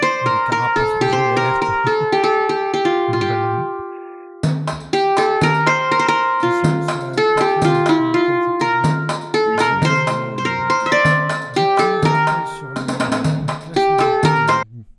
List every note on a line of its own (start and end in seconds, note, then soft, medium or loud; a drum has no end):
0.00 1.08 C5 medium
0.00 0.88 D5 medium
0.26 0.51 A#4 medium
0.52 0.82 A#4 medium
0.76 1.43 A4 medium
1.01 2.12 G4 medium
1.13 2.18 C5 medium
1.37 1.61 A#4 medium
1.62 1.93 A#4 medium
1.87 2.23 A4 medium
2.12 2.49 G4 medium
2.24 3.42 A4 medium
2.49 2.73 G4 medium
2.74 3.21 G4 medium
2.85 3.13 F4 medium
3.13 4.48 F4 soft
3.21 4.47 G4 medium
4.43 riq medium
4.43 darbuka dum medium
4.67 riq soft
4.67 darbuka tek medium
4.80 riq soft
4.93 6.19 G4 medium
4.93 riq soft
5.17 5.49 A4 medium
5.17 riq soft
5.17 darbuka tek medium
5.41 5.91 A#4 medium
5.41 riq medium
5.41 darbuka dum medium
5.54 riq soft
5.54 darbuka ka soft
5.67 5.99 C5 loud
5.67 darbuka tek medium
5.92 6.08 A#4 medium
5.99 7.05 C5 medium
6.08 7.24 A#4 loud
6.40 7.64 F4 medium
6.40 riq soft
6.40 darbuka ka soft
6.64 riq medium
6.64 darbuka dum medium
6.88 riq medium
6.88 darbuka tek medium
7.00 riq soft
7.13 riq soft
7.18 8.36 A4 medium
7.37 8.66 G4 medium
7.37 riq medium
7.37 darbuka tek medium
7.62 7.95 F4 medium
7.62 riq medium
7.62 darbuka dum medium
7.74 riq soft
7.74 darbuka ka soft
7.86 8.20 E4 medium
7.86 riq soft
7.86 darbuka tek medium
8.14 9.49 F4 medium
8.60 9.40 A#4 medium
8.60 riq soft
8.60 darbuka ka soft
8.84 riq medium
8.84 darbuka dum medium
9.09 riq medium
9.09 darbuka tek medium
9.21 riq soft
9.34 9.66 A4 medium
9.34 riq soft
9.58 10.45 A#4 medium
9.58 riq medium
9.58 darbuka tek medium
9.82 10.38 C5 loud
9.82 riq medium
9.82 darbuka dum medium
9.95 riq soft
9.95 darbuka ka soft
10.07 riq soft
10.07 darbuka tek medium
10.38 10.69 C5 soft
10.45 11.58 A#4 medium
10.70 11.75 C5 medium
10.80 riq soft
10.80 darbuka ka soft
10.86 11.79 E5 medium
10.92 11.90 D5 medium
11.05 riq medium
11.05 darbuka dum medium
11.29 riq medium
11.29 darbuka tek medium
11.42 riq soft
11.42 darbuka ka soft
11.54 12.82 G4 medium
11.54 riq soft
11.54 darbuka ka soft
11.77 12.11 A4 medium
11.77 riq soft
11.77 darbuka tek medium
12.03 13.19 A#4 loud
12.03 riq medium
12.03 darbuka dum medium
12.15 riq soft
12.27 riq soft
12.27 darbuka tek medium
12.76 riq soft
12.76 darbuka tek soft
12.88 riq medium
12.88 darbuka ka medium
13.00 riq medium
13.00 darbuka tek medium
13.12 riq medium
13.12 darbuka ka medium
13.24 riq medium
13.24 darbuka dum medium
13.48 riq medium
13.48 darbuka tek medium
13.61 riq soft
13.74 14.63 G4 medium
13.74 riq soft
13.98 14.31 A4 medium
13.98 riq soft
13.98 darbuka tek medium
14.23 14.63 A#4 loud
14.23 riq medium
14.23 darbuka dum medium
14.36 riq soft
14.36 darbuka ka soft
14.47 14.63 C5 medium
14.47 riq medium
14.47 darbuka tek medium